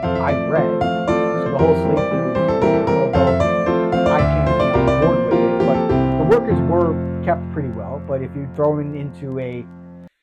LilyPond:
<<
  \new Staff \with { instrumentName = "Grand piano" } { \time 3/4 \key f \major \tempo 4 = 108 <a' c'' f''>16 e''16 d''8 <f' a' c''>8 f''8 <f' a' d''>8. c''16 | <e' g' bes'>8. d''8. c''16 a'16 <e' g' bes'>16 a'16 bes'8 | <a' c'' f''>16 e''16 d''8 <f' a' c''>8 f''16 d''16 e''8 c''16 d''16 | <f' g' bes'>16 d''16 c''8 <f' g' bes'>8 g'16 a'16 <c' e' g'>4 |
<f, c a c' f' a'>2.~ | <f, c a c' f' a'>2. | }
  \new Staff \with { instrumentName = "Grand piano" } { \time 3/4 \key f \major f,8 <f a c'>8 <f a c'>8 <f a c'>8 <f a c'>8 <f a c'>8 | f,8 <e g c'>8 <e g c'>8 <e g c'>8 <e g c'>8 <e g c'>8 | f,8 <f a c'>8 <f a c'>8 <f a c'>8 d,8 <f a f'>8 | c,8 <f bes c'>8 <f bes c'>8 <f bes c'>8 c,8 <e bes c'>8 |
r2. | r2. | }
>>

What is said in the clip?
I've read. So the whole slave theory was thrown out, although I can't be on board with it. But the workers were kept pretty well. But if you throw in into a,